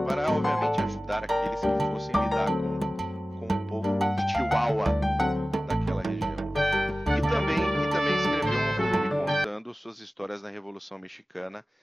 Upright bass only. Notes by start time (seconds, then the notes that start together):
Already playing: D2
0.28 A1
0.78 G1
1.63 D2
2.14 D2
2.99 F#2
3.50 G2
4.35 D2
4.86 D2
5.70 A1
6.04 A1
6.21 G1
7.06 D2
7.57 D2
8.42 A1
8.93 G1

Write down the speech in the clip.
Para, obviamente, ajudar aqueles que fossem lidar com, com o povo chihuahua daquela região. E também, e também escreveu um volume contando suas histórias na Revolução Mexicana,